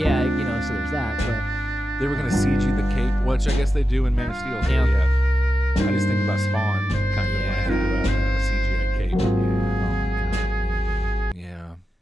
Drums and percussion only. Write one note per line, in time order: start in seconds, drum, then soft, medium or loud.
0.04 brush sweep soft
1.19 brush sweep soft
1.19 snare soft
1.19 hi-hat pedal soft
2.33 brush sweep soft
3.48 brush sweep soft
3.48 snare soft
3.48 hi-hat pedal soft
4.62 brush sweep soft
4.62 snare soft
5.76 brush sweep soft
5.76 snare soft
5.76 hi-hat pedal soft
6.89 brush sweep soft
6.89 snare soft
8.04 brush sweep soft
8.04 snare soft
8.04 hi-hat pedal soft
9.18 brush sweep soft
9.18 snare soft
10.32 brush sweep soft
10.32 snare soft
10.32 hi-hat pedal soft